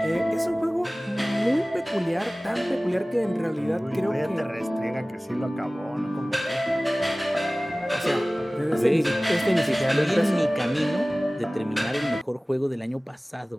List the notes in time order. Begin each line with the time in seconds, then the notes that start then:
Already playing: A2 E5
0.14 A3 C4 E4, bombo low
0.50 bombo low
0.83 C3 C5
1.17 G3 C4 E4 E5
1.51 G2
1.85 G3 C4 E4 D5
2.19 F2 E5
2.55 A3 C4 F4 D5
2.90 C3
3.23 A3 C4 F4
3.57 A2
3.90 A3 C4 E4
4.25 E2
4.59 A3 C4 E4
4.94 G2
5.29 G3 B3 D4
5.63 D3
5.96 G3 B3 D4
6.32 C3 C5, bombo low
6.48 E5
6.66 G3 C4 E4, bombo low
6.83 D5
7.00 G2 E5, bombo low
7.17 D5
7.33 E3 G3 C4 C5 F5, bombo rim
7.68 F2, bombo low
7.87 C5 D5
8.03 A3 C4 F4 A4 C5, bombo low
8.37 C3, bombo low
8.71 A3 C4 F4, bombo rim
9.05 A2 C5, bombo low
9.22 E5
9.41 A3 C4 E4, bombo low
9.56 D5
9.72 E2 E5, bombo low
9.89 C5
10.06 A3 C4 E4 D5, bombo rim
10.42 G2, bombo low
10.59 B4
10.74 G3 B3 D4 D5, bombo low
10.79 D5
11.10 D3, bombo low
11.44 G3 B3 D4, bombo rim
11.76 C3 C5, bombo low
11.94 E5
12.12 G3 C4 E4, bombo low